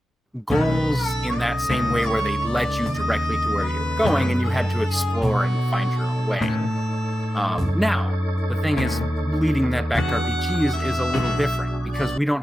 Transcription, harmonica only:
0.53 1.07 B4 medium
1.07 1.26 A4 medium
1.29 2.07 D#5 loud
2.07 2.48 C#5 loud
2.47 2.84 D5 medium
2.84 2.95 D5 loud
2.95 3.66 D#5 loud
3.65 4.42 B4 medium
4.43 4.90 A4 medium
4.90 5.17 G#4 medium
5.15 5.24 F4 medium
5.23 6.00 F#4 medium
5.98 6.36 A4 medium
6.37 7.92 A4 medium
9.96 10.70 F#5 loud
10.73 11.87 E5 loud
11.93 12.18 D5 medium

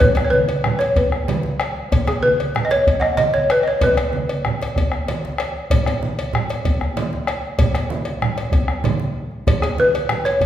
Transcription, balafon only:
0.00 0.26 B4 medium
0.25 0.32 C#5 medium
0.30 0.81 B4 medium
0.79 0.96 C#5 medium
0.97 1.41 B4 medium
2.08 2.24 G#4 medium
2.23 2.65 B4 medium
2.65 2.71 D#5 medium
2.71 2.99 C#5 medium
3.00 3.16 D#5 medium
3.00 3.03 F#5 medium
3.17 3.34 D#5 medium
3.34 3.50 C#5 medium
3.51 3.62 B4 medium
3.63 3.66 D#5 medium
3.68 3.83 C#5 medium
3.84 4.41 B4 medium
9.62 9.79 G#4 medium
9.80 10.28 B4 medium
10.25 10.46 C#5 medium

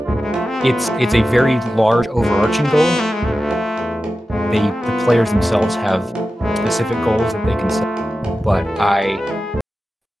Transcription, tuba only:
0.06 0.35 D2 loud
0.59 0.89 A1 loud
1.11 1.41 D2 loud
1.65 1.94 A1 medium
2.19 2.48 D2 loud
2.72 3.01 A1 loud
3.25 3.54 D2 loud
3.77 4.06 E2 medium
4.30 4.59 F2 loud
4.83 5.12 C2 medium
5.35 5.64 F2 loud
5.88 6.17 B1 medium
6.40 6.69 A1 loud
6.93 7.22 E2 loud
7.45 7.74 D2 loud
7.98 8.27 D#2 medium
8.49 8.78 E2 loud
9.02 9.31 C#2 medium
9.54 9.61 D2 loud

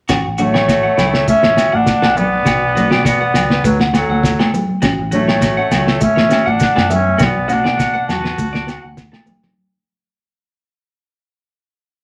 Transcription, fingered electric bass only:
0.10 0.23 A1 medium
0.27 0.87 A1 medium
0.99 1.23 C#2 medium
1.45 1.56 A1 medium
1.74 1.85 A1 medium
2.03 2.39 A#1 medium
2.46 2.59 B1 loud
2.62 2.87 B1 medium
2.92 3.28 B2 medium
3.35 3.60 C#2 medium
3.64 4.02 D2 medium
4.08 4.34 D2 medium
4.83 4.96 A1 medium
4.99 5.60 A1 medium
5.72 5.97 C#2 loud
6.17 6.29 A1 medium
6.47 6.58 A1 medium
6.77 7.13 F#2 medium
7.20 7.33 B1 medium
7.37 7.61 B1 medium
7.67 8.03 B2 medium
8.09 8.34 E2 medium
8.39 8.77 D2 medium
8.84 9.09 D2 medium

